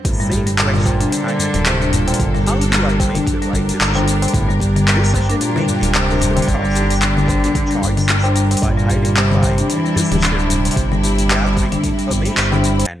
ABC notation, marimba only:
X:1
M:4/4
L:1/16
Q:"Swing 16ths" 1/4=112
K:Gdor
V:1 name="Marimba" clef=bass
z G, G G, G,3 D z G,4 D G,2- | G, G, G G, G,3 D z G,4 D G,2- | G, G, G G, G,3 D z G,4 D G,2- | G, G, G G, G,3 D z G,4 D G,2 |
z G, G G, G,3 D z G,4 D G,2- | G, G, G G, G,3 D z G,4 D G,2 |]